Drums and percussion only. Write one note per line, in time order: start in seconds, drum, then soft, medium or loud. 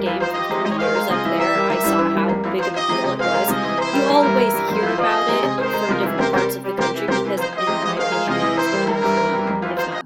0.06 cowbell medium
0.20 cowbell loud
0.20 high conga soft
0.20 low agogo loud
0.35 cowbell medium
0.35 high conga soft
0.35 low agogo medium
0.49 cowbell medium
0.49 high conga medium
0.49 low agogo loud
0.65 cowbell medium
0.80 cowbell loud
0.80 high conga soft
0.80 low agogo medium
0.95 cowbell medium
0.95 high conga soft
0.95 low agogo loud
1.09 cowbell medium
1.09 high conga medium
1.09 low timbale medium
1.09 low agogo medium
1.24 cowbell medium
1.24 high conga medium
1.39 cowbell loud
1.39 high conga soft
1.39 low agogo loud
1.55 high conga soft
1.69 cowbell medium
1.69 high conga loud
1.69 low agogo loud
1.84 cowbell medium
1.84 high timbale loud
1.84 low agogo medium
1.99 cowbell loud
1.99 high conga soft
1.99 high timbale medium
1.99 low agogo medium
2.14 high conga soft
2.14 low timbale medium
2.29 cowbell medium
2.29 high conga medium
2.29 low timbale medium
2.29 low agogo loud
2.44 cowbell medium
2.44 low timbale medium
2.59 cowbell loud
2.59 high conga soft
2.59 low agogo medium
2.74 cowbell medium
2.74 high conga soft
2.74 low agogo medium
2.89 cowbell medium
2.89 high conga medium
2.89 low agogo loud
3.04 cowbell medium
3.19 cowbell loud
3.19 high conga soft
3.19 low agogo medium
3.34 cowbell medium
3.34 high conga soft
3.34 low agogo loud
3.49 cowbell medium
3.49 high conga medium
3.49 low agogo medium
3.64 cowbell medium
3.64 high conga medium
3.78 cowbell medium
3.78 high conga soft
3.78 low agogo loud
3.95 high conga soft
4.08 cowbell medium
4.08 high conga medium
4.08 low agogo loud
4.23 cowbell medium
4.23 low agogo medium
4.37 cowbell loud
4.37 high conga soft
4.37 low agogo medium
4.55 high conga soft
4.68 cowbell medium
4.68 high conga medium
4.68 low timbale medium
4.68 low agogo loud
4.83 cowbell medium
4.98 cowbell loud
4.98 high conga soft
4.98 low agogo medium
5.13 cowbell medium
5.13 high conga soft
5.13 low agogo medium
5.28 cowbell medium
5.28 high conga medium
5.28 low agogo loud
5.43 cowbell medium
5.58 cowbell loud
5.58 high conga soft
5.58 low agogo medium
5.73 cowbell medium
5.73 high conga soft
5.73 low agogo loud
5.88 cowbell medium
5.88 high conga medium
5.88 low agogo medium
6.03 cowbell medium
6.03 high conga medium
6.18 cowbell medium
6.18 high conga loud
6.18 high timbale loud
6.34 cowbell loud
6.34 high conga medium
6.34 high timbale loud
6.78 cowbell loud
6.78 high conga loud
6.78 high timbale loud
7.08 cowbell loud
7.08 high conga loud
7.08 high timbale medium
7.37 cowbell loud
7.37 high conga soft
7.37 low agogo medium
7.53 cowbell medium
7.53 high conga soft
7.53 low agogo medium
7.67 cowbell medium
7.67 high conga medium
7.67 low agogo loud
7.82 cowbell medium
7.97 cowbell loud
7.97 high conga soft
7.97 low agogo medium
8.12 cowbell medium
8.12 high conga soft
8.12 low agogo loud
8.27 cowbell medium
8.27 high conga medium
8.27 low agogo medium
8.42 cowbell medium
8.42 high conga medium
8.57 cowbell loud
8.57 high conga soft
8.57 low agogo loud
8.71 high conga soft
8.87 cowbell medium
8.87 high conga loud
8.87 low agogo loud
9.02 cowbell medium
9.02 low agogo medium
9.17 cowbell loud
9.17 high conga soft
9.17 low agogo medium
9.32 high conga soft
9.47 cowbell medium
9.47 high conga medium
9.47 low timbale medium
9.47 low agogo loud
9.62 cowbell medium
9.77 cowbell loud
9.77 high conga soft
9.77 low agogo medium
9.92 cowbell medium
9.92 high conga soft
9.92 low agogo medium